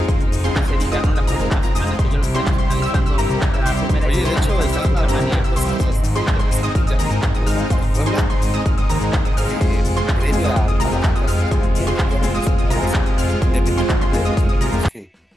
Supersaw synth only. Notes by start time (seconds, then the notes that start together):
0.08 G#3 C4 F4 G#4 C5
0.44 G#3 C4 F4 G#4 C5
0.68 G#3 C4 F4 G#4 C5
0.92 G#3 C4 F4 G#4 D#5
1.04 G#3 C4 F4 G#4 F5
1.16 G#3 C4 F4 G#4 D#5
1.27 G#3 C4 F4 G#4 A#4
1.63 G#3 C4 F4 G#4 A#4
1.75 G#3 C4 F4 G#4 D#5
1.99 G3 C4 E4 G4 C5
2.35 G3 C4 E4 G4 C5
2.58 G3 C4 E4 G4 C5
2.82 G3 C4 E4 G4 E5
2.94 G3 C4 E4 G4 C5
3.06 G3 C4 E4 G4 E5
3.18 G3 C4 E4 G4 A#4
3.54 G3 C4 E4 G4 E5
3.66 G3 C4 E4 G4 C5
3.89 G3 C4 E4 G4 C5
4.25 G3 C4 E4 G4 C5
4.49 G3 C4 E4 G4 C5
4.73 G3 C4 E4 G4 E5
4.85 G3 C4 E4 G4 C5
4.96 G3 C4 E4 G4 E5
5.08 G3 C4 E4 G4 A#4
5.44 G3 C4 E4 G4 E5
5.56 G3 C4 E4 G4 C5
5.80 G#3 C4 D#4 G#4 C5
6.15 G#3 C4 D#4 G#4 C5
6.39 G#3 C4 D#4 G#4 C5
6.63 G#3 C4 D#4 G#4 D#5
6.75 G#3 C4 D#4 G#4 F5
6.87 G#3 C4 D#4 G#4 D#5
6.99 G#3 C4 D#4 G#4 A#4
7.35 G#3 C4 D#4 G#4 D#5
7.47 G#3 C4 D#4 G#4 F5
7.70 G#3 C4 D#4 G#4 C5
8.06 G#3 C4 D#4 G#4 C5
8.30 G#3 C4 D#4 G#4 C5
8.54 G#3 C4 D#4 G#4 D#5
8.66 G#3 C4 D#4 G#4 F5
8.78 G#3 C4 D#4 G#4 D#5
8.89 G#3 C4 D#4 G#4 A#4
9.25 G#3 C4 D#4 G#4 D#5
9.37 G#3 C4 D#4 G#4 F5
9.61 G#3 C4 F4 G#4 C5
9.96 G#3 C4 F4 G#4 C5
10.20 G#3 C4 F4 G#4 C5
10.44 G#3 C4 F4 G#4 D#5
10.56 G#3 C4 F4 G#4 F5
10.68 G#3 C4 F4 G#4 D#5
10.80 G#3 C4 F4 G#4 A#4
11.16 G#3 C4 F4 G#4 D#5
11.27 G#3 C4 F4 G#4 F5
11.51 G#3 C4 F4 G#4 C5
11.87 G#3 C4 F4 G#4 C5
12.11 G#3 C4 F4 G#4 C5
12.35 G#3 C4 F4 G#4 D#5
12.47 G#3 C4 F4 G#4 F5
12.59 G#3 C4 F4 G#4 D#5
12.70 G#3 C4 F4 G#4 A#4
13.06 G#3 C4 F4 G#4 D#5
13.18 G#3 C4 F4 G#4 F5
13.42 G#3 C4 F4 G#4 C5
13.78 G#3 C4 F4 G#4 C5
14.01 G#3 C4 F4 G#4 C5
14.25 G#3 C4 F4 G#4 D#5
14.37 G#3 C4 F4 G#4 F5
14.49 G#3 C4 F4 G#4 D#5
14.61 G#3 C4 F4 G#4 A#4